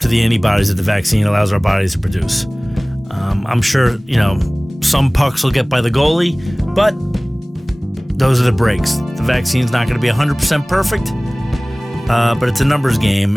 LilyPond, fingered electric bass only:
\new Staff \with { instrumentName = "Fingered electric bass" } { \clef bass \time 4/4 \key d \dorian \tempo 4 = 110 d,8 r16 d,16 f,8 r8 d8 r16 d,16 r8 gis,,8 | a,,8 r16 a,,16 c,8 r8 a,8 r16 g,16 a,16 r16 d,16 cis,16 | d,8 r16 d,16 f,8 r8 d8 r16 d,16 r8 fis,,8 | g,,8 r16 g,,16 b,,8 r8. g,16 r16 g,16 r16 a,16 d,16 cis,16 |
d,8 r16 d,16 f,8 r8 d8 r16 d,16 r8 gis,,8 | a,,8. a,,16 c,8 r8 a,8 r16 g,16 a,16 r16 d,16 cis,16 | }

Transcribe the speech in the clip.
to the antibodies that the vaccine allows our bodies to produce. Um, I'm sure you know some pucks will get by the goalie, but those are the breaks. The vaccine's not going to be 100% perfect, uh, but it's a numbers game,